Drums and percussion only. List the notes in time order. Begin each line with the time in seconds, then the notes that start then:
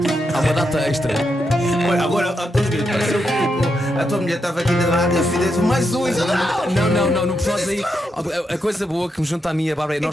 0.44 darbuka dum
1.15 darbuka tek
1.50 darbuka dum
1.85 darbuka tek
2.55 darbuka dum
3.25 darbuka tek
3.60 darbuka dum
3.96 darbuka tek
4.65 darbuka dum
5.00 darbuka ka
5.36 darbuka tek
5.71 darbuka dum
6.06 darbuka tek
6.15 darbuka ka
6.23 darbuka tek
6.32 darbuka ka
6.41 darbuka tek
6.49 darbuka ka
6.58 darbuka tek
6.67 darbuka ka
6.76 darbuka dum